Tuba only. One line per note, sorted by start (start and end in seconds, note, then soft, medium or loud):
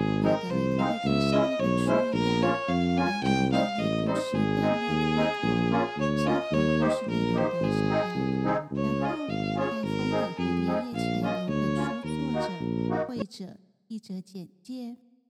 0.00 0.30 G#1 medium
0.50 0.85 C2 medium
1.05 1.40 C#2 medium
1.59 1.94 B1 medium
2.13 2.49 A#1 medium
2.68 3.04 F2 medium
3.23 3.58 C2 medium
3.78 4.13 A1 medium
4.33 4.68 G#1 medium
4.88 5.24 D#2 medium
5.43 5.78 A#1 medium
5.97 6.32 D2 medium
6.51 6.87 D#2 medium
7.06 7.42 A#1 medium
7.60 7.96 G#1 medium
8.15 8.51 C2 medium
8.71 9.07 C#2 medium
9.28 9.64 G#1 medium
9.83 10.19 G#1 medium
10.38 10.74 F2 medium
10.93 11.29 A#1 medium
11.48 11.84 D2 medium
12.04 12.40 D#2 medium
12.60 12.96 A#1 medium
13.16 13.22 A#1 medium